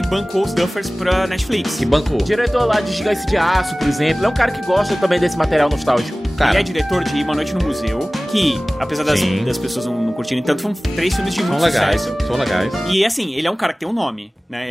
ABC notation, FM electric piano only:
X:1
M:4/4
L:1/16
Q:1/4=111
K:Bb
V:1 name="FM electric piano"
[B,DFA]2 z [B,DFA]2 z [B,DFG]2 [B,DFG]4 z [B,DFG]2 z | [CDFG]2 z [CDFG]2 z [CDFG]2 [CD^FA]4 z [CDFA] [B,D=FA]2- | [B,DFA]2 z [B,DFA]2 z [B,DFA]2 [B,DFG]4 z [B,DFG]2 z | [CDFG]2 z [CDFG]2 z [CDFG]2 [CD^FA]4 z [CDFA] [B,D=FA]2- |
[B,DFA]2 z [B,DFA]2 z [B,DFG]2 [F,CEGA]4 z [F,CEGA]2 z | [CDFA]2 z [CDFA]2 z [CDFA]4 z3 [CDFA] [CDFA] z |]